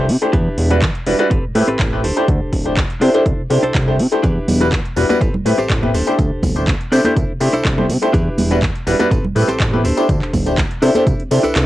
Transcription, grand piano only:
0.22 0.28 A3 medium
0.22 0.28 D4 medium
0.22 0.28 E4 medium
0.22 0.28 G4 medium
0.22 0.28 C5 medium
0.70 0.77 G3 medium
0.70 0.77 D4 medium
0.70 0.77 E4 medium
0.70 0.77 F#4 medium
0.70 0.77 B4 medium
1.06 1.13 G3 medium
1.06 1.13 D4 medium
1.06 1.13 E4 medium
1.06 1.14 F#4 medium
1.06 1.14 B4 medium
1.19 1.25 G3 medium
1.19 1.25 D4 medium
1.19 1.26 E4 medium
1.19 1.26 F#4 medium
1.19 1.26 B4 loud
1.55 1.66 A3 medium
1.55 1.66 C4 medium
1.55 1.66 E4 medium
1.55 1.66 G4 medium
1.55 1.66 B4 medium
1.92 1.98 A3 medium
1.92 1.99 C4 medium
1.92 1.99 E4 medium
1.92 1.99 G4 medium
1.92 1.99 B4 medium
2.17 2.23 A3 medium
2.17 2.23 D4 medium
2.17 2.23 E4 medium
2.17 2.23 G4 medium
2.17 2.23 C5 medium
2.65 2.72 A3 medium
2.65 2.72 D4 medium
2.65 2.72 E4 medium
2.65 2.72 G4 medium
2.65 2.72 C5 medium
3.01 3.08 A3 medium
3.01 3.08 D4 medium
3.01 3.09 E4 medium
3.01 3.09 G4 medium
3.01 3.09 C5 medium
3.14 3.20 A3 medium
3.14 3.21 D4 medium
3.14 3.21 E4 medium
3.14 3.21 G4 medium
3.14 3.21 C5 loud
3.50 3.61 A3 medium
3.50 3.61 D4 medium
3.50 3.61 E4 medium
3.50 3.61 G4 medium
3.50 3.61 C5 medium
3.87 3.94 A3 medium
3.87 3.94 D4 medium
3.87 3.94 E4 medium
3.87 3.94 G4 medium
3.87 3.94 C5 medium
4.12 4.18 A3 medium
4.12 4.18 D4 medium
4.12 4.18 E4 medium
4.12 4.18 G4 medium
4.12 4.18 C5 medium
4.60 4.67 G3 medium
4.60 4.67 D4 medium
4.60 4.67 E4 medium
4.60 4.67 F#4 medium
4.60 4.67 B4 medium
4.96 5.03 G3 medium
4.96 5.03 D4 medium
4.96 5.04 E4 medium
4.96 5.04 F#4 medium
4.96 5.04 B4 medium
5.09 5.15 G3 medium
5.09 5.16 D4 medium
5.09 5.16 E4 medium
5.09 5.16 F#4 medium
5.09 5.16 B4 loud
5.45 5.56 A3 medium
5.45 5.56 C4 medium
5.45 5.57 E4 medium
5.45 5.57 G4 medium
5.45 5.57 B4 medium
5.82 5.89 A3 medium
5.82 5.89 C4 medium
5.82 5.89 E4 medium
5.82 5.89 G4 medium
5.82 5.89 B4 medium
6.07 6.13 A3 medium
6.07 6.13 D4 medium
6.07 6.13 E4 medium
6.07 6.13 G4 medium
6.07 6.14 C5 medium
6.55 6.62 A3 medium
6.55 6.62 D4 medium
6.55 6.62 E4 medium
6.55 6.62 G4 medium
6.55 6.62 C5 medium
6.91 6.98 A3 medium
6.91 6.99 D4 medium
6.91 6.99 E4 medium
6.91 6.99 G4 medium
6.91 6.99 C5 medium
7.04 7.11 A3 medium
7.04 7.11 D4 medium
7.04 7.11 E4 medium
7.04 7.11 G4 medium
7.04 7.11 C5 loud
7.40 7.51 A3 medium
7.40 7.51 D4 medium
7.40 7.51 E4 medium
7.40 7.52 G4 medium
7.40 7.52 C5 medium
7.77 7.84 A3 medium
7.77 7.84 D4 medium
7.77 7.84 E4 medium
7.77 7.84 G4 medium
7.77 7.84 C5 medium
8.02 8.08 A3 medium
8.02 8.08 D4 medium
8.02 8.08 E4 medium
8.02 8.08 G4 medium
8.02 8.09 C5 medium
8.51 8.57 G3 medium
8.51 8.57 D4 medium
8.51 8.57 E4 medium
8.51 8.57 F#4 medium
8.51 8.57 B4 medium
8.87 8.94 G3 medium
8.87 8.94 D4 medium
8.87 8.94 E4 medium
8.87 8.94 F#4 medium
8.87 8.94 B4 medium
8.99 9.06 G3 medium
8.99 9.06 D4 medium
8.99 9.06 E4 medium
8.99 9.06 F#4 medium
8.99 9.06 B4 loud
9.35 9.46 A3 medium
9.35 9.47 C4 medium
9.35 9.47 E4 medium
9.35 9.47 G4 medium
9.35 9.47 B4 medium
9.73 9.79 A3 medium
9.73 9.79 C4 medium
9.73 9.79 E4 medium
9.73 9.79 G4 medium
9.73 9.79 B4 medium
9.97 10.03 A3 medium
9.97 10.03 D4 medium
9.97 10.04 E4 medium
9.97 10.04 G4 medium
9.97 10.04 C5 medium
10.46 10.52 A3 medium
10.46 10.52 D4 medium
10.46 10.52 E4 medium
10.46 10.53 G4 medium
10.46 10.53 C5 medium
10.82 10.89 A3 medium
10.82 10.89 D4 medium
10.82 10.89 E4 medium
10.82 10.89 G4 medium
10.82 10.89 C5 medium
10.95 11.01 A3 medium
10.95 11.01 D4 medium
10.95 11.01 E4 medium
10.95 11.01 G4 medium
10.95 11.01 C5 loud
11.31 11.42 A3 medium
11.31 11.42 D4 medium
11.31 11.42 E4 medium
11.31 11.42 G4 medium
11.31 11.42 C5 medium

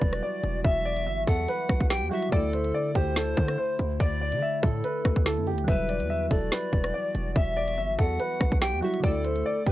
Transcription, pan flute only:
0.00 0.60 D5 medium
0.64 1.24 E5 loud
1.28 1.87 F#5 medium
1.90 2.10 G5 medium
2.11 2.31 E5 medium
2.32 2.91 A4 loud
2.95 3.78 C5 loud
4.00 4.59 D5 loud
4.63 5.22 A4 medium
5.68 6.27 B4 loud
6.31 7.32 D5 loud
7.36 7.95 E5 loud
7.99 8.58 F#5 medium
8.62 8.82 G5 medium
8.82 9.03 E5 medium
9.04 9.63 A4 loud
9.67 9.72 C5 loud

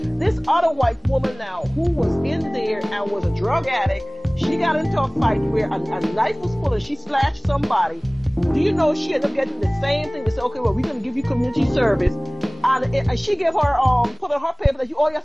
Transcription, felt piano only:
0.00 1.95 D#3 medium
0.00 1.97 A#3 medium
0.00 1.99 C4 medium
0.00 2.02 G4 medium
0.00 2.01 D5 medium
1.98 4.36 F3 medium
1.98 4.38 A3 medium
2.04 4.40 C4 medium
2.04 4.42 D#4 medium
2.12 4.43 G4 medium
4.41 5.22 F3 soft
4.41 5.23 A3 soft
4.41 5.21 C4 soft
4.46 5.24 D#4 soft
4.46 5.25 A4 soft
5.16 8.35 D#3 medium
5.16 8.37 A#3 medium
5.23 8.39 C4 medium
5.23 8.41 D4 medium
5.30 8.42 G4 medium
8.37 11.56 F3 medium
8.44 11.59 C4 medium
8.44 11.61 D#4 medium
8.50 11.63 G4 medium
11.56 14.20 D#3 medium
11.56 14.20 A#3 medium
11.63 14.20 C4 medium
11.63 14.20 D4 medium
11.70 14.20 G4 medium

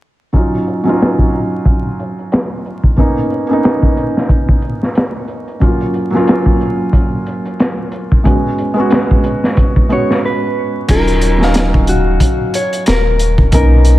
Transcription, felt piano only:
0.33 0.81 F#3 medium
0.33 0.81 C#4 medium
0.33 0.82 D#4 medium
0.33 0.82 F4 medium
0.84 2.93 F#3 medium
0.84 2.94 C#4 medium
0.84 2.95 D#4 medium
0.89 2.96 F4 medium
2.97 3.44 A#3 medium
2.97 3.45 B3 medium
2.97 3.45 C#4 medium
2.97 3.46 D#4 medium
3.47 5.56 A#3 medium
3.47 5.57 B3 medium
3.47 5.58 C#4 medium
3.53 5.59 D#4 medium
5.60 6.08 F#3 medium
5.60 6.09 A#3 medium
5.60 6.09 C#4 medium
5.60 6.09 F4 medium
6.10 8.20 F#3 medium
6.10 8.21 A#3 medium
6.15 8.22 C#4 medium
6.15 8.23 F4 medium
8.24 8.72 G#3 medium
8.24 8.72 B3 medium
8.24 8.73 C#4 medium
8.24 8.73 F#4 medium
8.74 9.85 G#3 medium
8.74 9.86 B3 medium
8.78 9.87 C#4 medium
8.78 9.88 F#4 loud
9.89 10.22 G#3 medium
9.89 10.23 B3 medium
9.89 10.23 C#4 medium
9.89 10.24 F#4 medium
10.88 11.36 F#3 medium
10.88 11.36 C#4 medium
10.88 11.37 D#4 medium
10.88 11.37 F4 medium
11.38 13.48 F#3 medium
11.38 13.49 C#4 medium
11.42 13.50 D#4 medium
11.42 13.51 F5 medium
13.51 13.98 A#3 medium
13.51 13.98 B3 medium
13.51 13.98 C#4 medium
13.51 13.98 D#4 medium

